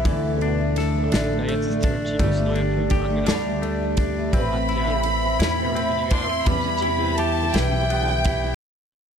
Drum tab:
RD |xxxxxx|xxxxxx|xxxxxx|xxxxxx|
SD |--oo--|---o--|---o--|---o--|
BD |o----o|o-o--o|o----o|o----o|